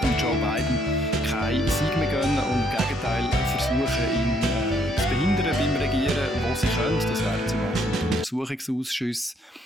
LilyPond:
<<
  \new Staff \with { instrumentName = "Lead electric guitar" } { \time 3/4 \key g \major \tempo 4 = 109 fis''8 e''2 d''8~ | d''4 g''4 a''8 g''8 | fis''8 e''2 d''8 | fis''4 e''4 d''8 b'8~ |
b'2~ b'8 r8 | }
  \new Staff \with { instrumentName = "Accordion" } { \time 3/4 \key g \major r2. | <g b d'>2. | <g c' e'>2. | <g b fis'>2. |
<a b e'>2. | }
  \new Staff \with { instrumentName = "Clean electric guitar" } { \time 3/4 \key g \major <d e a d' e'>2. | <g b d' fis'>2. | <c e g e' g'>2. | <g b d' fis'>2. |
<a, e a b a'>2. | }
  \new Staff \with { instrumentName = "Twelve-string acoustic guitar" } { \time 3/4 \key g \major <d e a d' e'>4 <e a d' e'>8 <a d' e'>8 <e a d' e'>8 <a d' e'>8 | <g b d' fis'>4 <g b d'>4 <g b d' fis'>8 <b d' fis'>8 | <c e g e' g'>4 <e g e' g'>8 <g e' g'>8 <e g e' g'>4 | <g b d' fis'>4 <g b d' fis'>4 <g b d' fis'>4 |
<a, e a b a'>4 <e a b a'>4 <e a b a'>4 | }
  \new Staff \with { instrumentName = "Fingered electric bass" } { \clef bass \time 3/4 \key g \major d,8 d,8 d,8 d,8 d,8 fis,,8 | g,,8 g,,8 g,,8 g,,8 g,,8 b,,8 | c,8 c,8 c,8 c,8 c,8 fis,,8 | g,,8 g,,8 g,,8 g,,8 g,,8 e,,8 |
a,,8 a,,8 a,,8 a,,8 a,,8 e,8 | }
  \new DrumStaff \with { instrumentName = "Drums" } \drummode { \time 3/4 <bd cymr>4 cymr4 <cymr sn>4 | <bd cymr>4 cymr4 <cymr sn>4 | <bd cymr>4 cymr4 <cymr sn>4 | <bd cymr>4 cymr4 <cymr sn>4 |
<bd cymr>4 cymr4 \tuplet 3/2 { sn8 sn8 sn8 } | }
>>